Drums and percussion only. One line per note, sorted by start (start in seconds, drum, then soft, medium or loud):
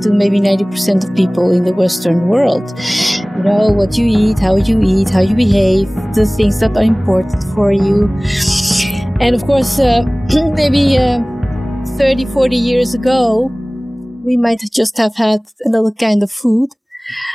2.78 snare medium
2.90 snare medium
3.01 snare medium
3.12 snare medium
3.24 snare medium
3.35 snare medium
3.46 snare loud
3.58 snare loud
3.68 kick loud
3.68 open hi-hat loud
3.91 hi-hat pedal medium
3.91 open hi-hat medium
4.14 snare loud
4.14 hi-hat pedal medium
4.14 open hi-hat medium
4.37 kick medium
4.37 hi-hat pedal medium
4.37 open hi-hat medium
4.59 kick medium
4.59 hi-hat pedal medium
4.59 open hi-hat medium
4.83 kick loud
4.83 hi-hat pedal medium
4.83 open hi-hat medium
5.05 snare loud
5.05 hi-hat pedal medium
5.05 open hi-hat loud
5.29 hi-hat pedal medium
5.29 open hi-hat medium
5.51 kick loud
5.51 hi-hat pedal medium
5.51 open hi-hat medium
5.74 hi-hat pedal medium
5.74 open hi-hat medium
5.96 snare loud
5.96 hi-hat pedal medium
5.96 open hi-hat medium
6.20 kick loud
6.20 hi-hat pedal medium
6.20 open hi-hat medium
6.42 kick medium
6.42 hi-hat pedal medium
6.42 open hi-hat medium
6.65 kick loud
6.65 hi-hat pedal medium
6.65 open hi-hat medium
6.88 snare loud
6.88 hi-hat pedal medium
6.88 open hi-hat loud
7.11 hi-hat pedal medium
7.11 open hi-hat medium
7.33 kick loud
7.33 hi-hat pedal medium
7.33 open hi-hat medium
7.56 hi-hat pedal medium
7.56 open hi-hat medium
7.79 snare loud
7.79 hi-hat pedal medium
7.79 open hi-hat medium
8.02 kick medium
8.02 hi-hat pedal medium
8.02 open hi-hat medium
8.24 kick medium
8.24 hi-hat pedal medium
8.24 open hi-hat medium
8.47 kick loud
8.47 hi-hat pedal medium
8.47 open hi-hat medium
8.70 snare loud
8.70 hi-hat pedal medium
8.70 open hi-hat loud
8.93 hi-hat pedal medium
8.93 open hi-hat medium
9.15 kick loud
9.15 hi-hat pedal medium
9.15 open hi-hat medium
9.38 hi-hat pedal medium
9.38 open hi-hat medium
9.61 snare loud
9.61 hi-hat pedal medium
9.61 open hi-hat medium
9.84 kick medium
9.84 hi-hat pedal medium
9.84 open hi-hat medium
10.06 kick medium
10.06 hi-hat pedal medium
10.06 open hi-hat medium
10.29 kick loud
10.29 hi-hat pedal medium
10.29 open hi-hat medium
10.52 snare medium
10.64 snare medium
10.75 snare medium
10.86 snare loud
10.97 kick loud
10.97 snare loud
11.43 kick loud
11.43 crash medium